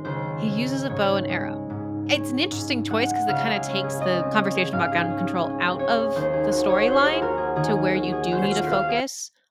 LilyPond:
\new Staff \with { instrumentName = "Harp" } { \time 4/4 \key des \major \tempo 4 = 83 << { c''4 des''2~ des''8 ges''8 | f''4 ees''4 f''4. des''8 | c''8. des''16 c''16 aes'16 bes'8 aes'4 c''8 f''8 | } \\ { <des, aes>8 des'8 aes,8 aes8 aes,8 des'8 aes,8 aes8 | des,16 aes'16 des'16 aes'16 des'16 c'16 des'16 aes'16 aes,16 aes'16 des'16 aes'16 des'16 c'16 des'16 aes'16 | ees,16 aes'16 ges'16 aes'16 ges'16 f'16 ges'16 aes'16 ees16 aes'16 ges'16 aes'16 ges'16 f'16 ges'16 aes'16 | } >> }